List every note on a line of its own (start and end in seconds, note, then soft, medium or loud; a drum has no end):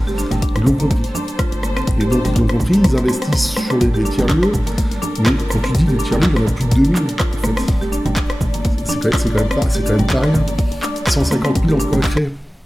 0.00 0.24 G1 loud
0.00 12.18 G3 medium
0.00 12.18 D4 medium
0.00 12.18 A4 medium
0.00 3.80 C5 medium
0.07 0.18 G4 loud
0.07 high conga medium
0.07 shaker soft
0.18 0.31 D4 loud
0.18 shaker medium
0.31 0.61 G1 medium
0.31 0.41 G3 loud
0.31 closed hi-hat soft
0.31 mid tom medium
0.31 high conga loud
0.31 low conga medium
0.31 shaker soft
0.42 0.54 D4 medium
0.42 kick loud
0.42 closed hi-hat medium
0.42 shaker medium
0.56 cross-stick medium
0.56 closed hi-hat soft
0.56 shaker soft
0.66 0.97 G1 medium
0.66 kick medium
0.66 mid tom loud
0.66 high conga medium
0.66 low conga loud
0.66 shaker medium
0.80 0.90 A#3 medium
0.80 closed hi-hat soft
0.80 low conga medium
0.80 shaker soft
0.91 1.03 A#3 medium
0.91 kick loud
0.91 closed hi-hat medium
0.91 high conga medium
0.91 shaker soft
1.04 1.11 G1 medium
1.04 closed hi-hat soft
1.04 shaker soft
1.15 1.22 D4 loud
1.15 low conga loud
1.15 shaker medium
1.28 closed hi-hat soft
1.28 shaker soft
1.39 1.46 F4 medium
1.39 kick loud
1.39 cross-stick loud
1.39 closed hi-hat medium
1.39 high conga medium
1.39 shaker medium
1.52 1.82 G1 loud
1.52 closed hi-hat soft
1.52 high conga medium
1.52 shaker soft
1.63 1.75 A#3 medium
1.63 cross-stick medium
1.63 shaker medium
1.77 1.86 C4 loud
1.77 cross-stick loud
1.77 closed hi-hat soft
1.77 shaker soft
1.87 2.18 G1 loud
1.87 1.99 G3 medium
1.87 kick loud
1.87 closed hi-hat medium
1.87 mid tom medium
1.87 shaker medium
2.01 2.11 G4 loud
2.01 closed hi-hat soft
2.01 high conga medium
2.01 shaker soft
2.12 2.24 D4 loud
2.12 shaker medium
2.25 2.54 G1 medium
2.25 2.35 G3 loud
2.25 closed hi-hat soft
2.25 mid tom medium
2.25 high conga loud
2.25 low conga loud
2.25 shaker soft
2.36 2.48 D4 loud
2.36 kick loud
2.36 closed hi-hat medium
2.36 shaker soft
2.49 cross-stick medium
2.49 closed hi-hat soft
2.49 shaker soft
2.60 2.91 G1 loud
2.60 kick medium
2.60 mid tom medium
2.60 high conga medium
2.60 low conga loud
2.60 shaker medium
2.73 2.83 A#3 medium
2.73 closed hi-hat medium
2.73 low conga medium
2.73 shaker soft
2.84 2.96 A#3 medium
2.84 kick loud
2.84 cross-stick medium
2.84 closed hi-hat medium
2.84 shaker soft
2.98 3.05 G1 medium
2.98 cross-stick medium
2.98 closed hi-hat soft
2.98 shaker soft
3.08 3.20 C4 medium
3.08 cross-stick medium
3.08 high conga medium
3.08 shaker medium
3.22 3.32 G3 medium
3.22 cross-stick medium
3.22 closed hi-hat soft
3.22 shaker soft
3.33 3.40 A#3 medium
3.33 kick loud
3.33 cross-stick medium
3.33 closed hi-hat medium
3.33 shaker medium
3.46 3.53 G1 medium
3.46 closed hi-hat soft
3.46 shaker soft
3.57 3.69 G3 medium
3.57 cross-stick medium
3.57 high conga loud
3.57 shaker medium
3.70 3.76 D4 medium
3.70 cross-stick loud
3.70 closed hi-hat soft
3.70 shaker soft
3.81 4.12 G1 loud
3.81 3.93 G3 medium
3.81 7.67 A#4 medium
3.81 kick loud
3.81 closed hi-hat medium
3.81 mid tom medium
3.81 shaker medium
3.94 4.05 G4 loud
3.94 high conga medium
3.94 shaker soft
4.05 4.18 D4 loud
4.05 shaker medium
4.18 4.48 G1 medium
4.18 4.28 G3 loud
4.18 closed hi-hat soft
4.18 mid tom medium
4.18 high conga loud
4.18 low conga loud
4.18 shaker soft
4.29 4.41 D4 loud
4.29 kick loud
4.29 clap loud
4.29 closed hi-hat medium
4.29 shaker medium
4.43 cross-stick loud
4.43 closed hi-hat soft
4.43 shaker soft
4.53 4.84 G1 loud
4.53 kick medium
4.53 mid tom medium
4.53 high conga loud
4.53 low conga loud
4.53 shaker medium
4.67 4.77 A#3 medium
4.67 closed hi-hat soft
4.67 low conga loud
4.67 shaker soft
4.78 4.90 A#3 medium
4.78 kick loud
4.78 closed hi-hat medium
4.78 high conga loud
4.78 shaker medium
4.91 4.98 G1 medium
4.91 closed hi-hat soft
4.91 shaker soft
5.02 5.09 D4 loud
5.02 low conga loud
5.02 shaker medium
5.16 closed hi-hat soft
5.16 shaker soft
5.26 5.33 F4 medium
5.26 kick loud
5.26 cross-stick loud
5.26 clap loud
5.26 closed hi-hat medium
5.26 high conga medium
5.26 shaker medium
5.40 5.69 G1 loud
5.40 closed hi-hat soft
5.40 high conga medium
5.40 shaker soft
5.50 5.62 A#3 medium
5.50 cross-stick medium
5.50 shaker medium
5.64 5.73 C4 loud
5.64 cross-stick loud
5.64 closed hi-hat soft
5.64 shaker soft
5.75 6.05 G1 loud
5.75 5.87 G3 medium
5.75 kick loud
5.75 closed hi-hat medium
5.75 mid tom medium
5.75 shaker medium
5.88 5.98 G4 loud
5.88 high conga loud
5.88 shaker soft
5.99 6.12 D4 loud
5.99 shaker loud
6.11 6.42 G1 medium
6.11 6.22 G3 loud
6.11 closed hi-hat soft
6.11 mid tom medium
6.11 high conga loud
6.11 low conga loud
6.11 shaker soft
6.23 6.35 D4 loud
6.23 kick loud
6.23 clap loud
6.23 closed hi-hat medium
6.23 shaker medium
6.36 cross-stick loud
6.36 closed hi-hat soft
6.36 shaker soft
6.47 6.78 G1 loud
6.47 kick medium
6.47 mid tom medium
6.47 high conga medium
6.47 low conga loud
6.47 shaker medium
6.61 6.70 A#3 medium
6.61 closed hi-hat soft
6.61 low conga medium
6.61 shaker soft
6.71 6.83 A#3 medium
6.71 kick loud
6.71 closed hi-hat medium
6.71 shaker medium
6.85 6.92 G1 medium
6.85 closed hi-hat soft
6.85 shaker soft
6.96 7.03 D4 loud
6.96 clap medium
6.96 high conga medium
6.96 shaker loud
7.09 closed hi-hat soft
7.09 shaker soft
7.20 7.27 F4 medium
7.20 kick loud
7.20 cross-stick loud
7.20 clap loud
7.20 closed hi-hat medium
7.20 shaker medium
7.33 7.62 G1 loud
7.33 closed hi-hat soft
7.33 shaker soft
7.44 7.56 A#3 medium
7.44 cross-stick medium
7.44 high conga loud
7.44 shaker loud
7.57 7.67 C4 loud
7.57 cross-stick loud
7.57 closed hi-hat soft
7.57 shaker soft
7.68 7.99 G1 loud
7.68 7.80 G3 medium
7.68 11.54 D5 medium
7.68 kick loud
7.68 closed hi-hat medium
7.68 mid tom medium
7.68 shaker medium
7.81 7.92 G4 loud
7.81 high conga loud
7.81 shaker soft
7.92 8.05 D4 loud
7.92 shaker loud
8.06 8.35 G1 medium
8.06 8.15 G3 loud
8.06 closed hi-hat soft
8.06 mid tom medium
8.06 high conga loud
8.06 low conga loud
8.06 shaker soft
8.16 8.29 D4 loud
8.16 kick loud
8.16 clap loud
8.16 closed hi-hat medium
8.16 shaker medium
8.30 cross-stick loud
8.30 closed hi-hat soft
8.30 shaker soft
8.40 8.71 G1 medium
8.40 kick medium
8.40 mid tom medium
8.40 high conga medium
8.40 low conga loud
8.40 shaker loud
8.54 8.64 A#3 medium
8.54 closed hi-hat soft
8.54 low conga medium
8.54 shaker soft
8.65 8.77 A#3 medium
8.65 kick loud
8.65 closed hi-hat medium
8.65 high conga medium
8.65 shaker medium
8.78 8.85 G1 medium
8.78 closed hi-hat soft
8.78 shaker soft
8.89 8.96 D4 loud
8.89 low conga loud
8.89 shaker loud
9.02 closed hi-hat soft
9.02 shaker soft
9.13 9.20 F4 medium
9.13 kick loud
9.13 cross-stick loud
9.13 clap loud
9.13 closed hi-hat medium
9.13 high conga medium
9.13 shaker medium
9.26 9.56 G1 loud
9.26 closed hi-hat soft
9.26 high conga medium
9.26 shaker soft
9.38 9.49 A#3 medium
9.38 cross-stick medium
9.38 shaker loud
9.51 9.61 C4 loud
9.51 cross-stick loud
9.51 closed hi-hat soft
9.51 shaker soft
9.62 9.92 G1 loud
9.62 9.74 G3 medium
9.62 kick loud
9.62 closed hi-hat medium
9.62 mid tom medium
9.62 shaker medium
9.75 9.85 G4 loud
9.75 high conga loud
9.75 shaker soft
9.86 9.99 D4 loud
9.86 shaker loud
9.99 10.28 G1 medium
9.99 10.09 G3 loud
9.99 closed hi-hat soft
9.99 mid tom medium
9.99 high conga loud
9.99 low conga loud
9.99 shaker soft
10.10 10.22 D4 loud
10.10 kick loud
10.10 clap loud
10.10 closed hi-hat medium
10.10 shaker medium
10.24 cross-stick medium
10.24 closed hi-hat soft
10.24 shaker soft
10.34 10.65 G1 loud
10.34 kick medium
10.34 mid tom loud
10.34 high conga medium
10.34 low conga loud
10.34 shaker medium
10.48 10.57 A#3 medium
10.48 closed hi-hat soft
10.48 low conga medium
10.48 shaker soft
10.59 10.71 A#3 medium
10.59 kick loud
10.59 closed hi-hat medium
10.59 shaker medium
10.71 10.79 G1 medium
10.71 closed hi-hat soft
10.71 shaker soft
10.83 10.90 D4 loud
10.83 clap medium
10.83 high conga medium
10.83 shaker loud
10.96 closed hi-hat soft
10.96 shaker soft
11.07 11.14 F4 medium
11.07 kick loud
11.07 cross-stick medium
11.07 clap loud
11.07 closed hi-hat medium
11.07 shaker medium
11.20 11.27 D2 medium
11.20 closed hi-hat soft
11.20 shaker soft
11.31 11.43 A#3 medium
11.31 cross-stick medium
11.31 high conga loud
11.31 shaker medium
11.44 11.54 C4 loud
11.44 cross-stick loud
11.44 closed hi-hat soft
11.44 shaker soft
11.55 11.86 G1 loud
11.55 11.67 G3 medium
11.55 12.18 A#4 medium
11.55 kick loud
11.55 closed hi-hat medium
11.55 mid tom medium
11.55 shaker medium
11.69 11.79 G4 loud
11.69 high conga medium
11.69 shaker soft
11.80 11.92 D4 loud
11.80 shaker medium
11.93 12.18 G1 medium
11.93 12.03 G3 loud
11.93 closed hi-hat soft
11.93 mid tom medium
11.93 high conga loud
11.93 low conga loud
11.93 shaker soft
12.04 12.16 D4 loud
12.04 kick loud
12.04 clap loud
12.04 closed hi-hat medium
12.04 shaker medium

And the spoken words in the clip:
Ils l'ont compris. Et donc ils l'ont compris, ils investissent sur les, les tiers-lieux, mais quand tu dis les tiers-lieux, il y en a plus de 2000 en fait. C'est- quand, même- pas- rien. 150 000 emplois créés.